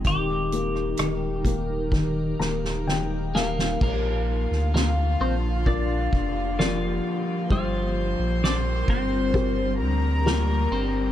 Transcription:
Already playing: D#4
0.04 D#1 D#3 G4 A#4, kick, closed hi-hat
0.52 A#3, closed hi-hat
0.76 cross-stick
0.97 D#1 D#3, cross-stick, closed hi-hat
1.45 A#3, kick, closed hi-hat
1.92 D#3, kick, snare
2.39 D#1 A#3 A#5, snare
2.64 snare
2.87 D#3 G5, snare
3.35 A#3 A#4 F5, snare
3.59 snare
3.81 A#1 A#3 D4 F4 A#4 F5, kick, crash
4.29 ride
4.51 D2, snare
4.74 A#3 A#4, snare, ride
5.20 A#1 C4 C5, ride
5.66 D4 F4 G4 A#4 D5, kick
6.13 F1, kick, ride
6.58 F3 F4 A#4 D5, snare, ride
7.05 ride
7.50 G1 F3 G3 D4 F4 A#4 C5 C6, kick, ride
7.97 ride
8.19 A#1
8.42 D4 D5, snare, ride
8.88 G1 C4 C5, kick, ride
9.34 F4 G4 A#4, kick, ride
9.80 D2 A#4 A#5, ride
10.25 A#3 F4 G4 A#4, snare, ride
10.71 G1 C4 C5, ride

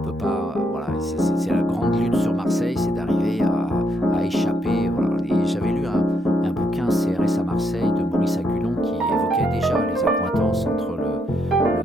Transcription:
Already playing: D#2
0.23 G#3 A#3 C4 G4
0.55 G#3 A#3 C4 G4
0.87 D#2 D#3
1.18 F3 G#3 C#4 D#4
1.50 F3 G#3 C#4 D#4
1.81 A#1 A#2
2.12 F3 G#3 C#4 D#4
2.44 F3 G#3 C#4 D#4
2.76 A#1
3.07 F3 G#3 C#4 D#4
3.39 F3 G#3 C#4 D#4
3.70 A#1
4.02 F3 G#3 C#4 D#4
4.33 F3 G#3 C#4 D#4
4.65 A#1 A#2
4.97 F3 G#3 C#4 D#4
5.30 F3 G#3 C#4 D#4
5.61 A#1
5.93 F3 G#3 C#4 D#4
6.25 F3 G#3 C#4 D#4
6.56 A#1
6.87 F3 G#3 C#4 D#4
7.18 F3 G#3 C#4 D#4
7.50 A#1
7.81 F3 G#3 C#4 D#4
8.13 F3 G#3 C#4 D#4
8.44 A#1
8.76 A3 A#3 C4 D4
9.00 A#5
9.08 A3 A#3 C4 D4 A5
9.30 G5
9.40 F1 F5
9.63 D#5
9.71 A3 A#3 C4 D4 D5
9.95 C5
10.03 A3 A#3 C4 D4
10.07 D5
10.26 A#4
10.33 F1 A2
10.40 C5
10.65 A3 A#3 C4 D4
10.98 A3 A#3 C4 D4
11.28 F1
11.51 G4 G5
11.59 A3 A#3 C4 D4
11.65 F4 C5 D5 F5

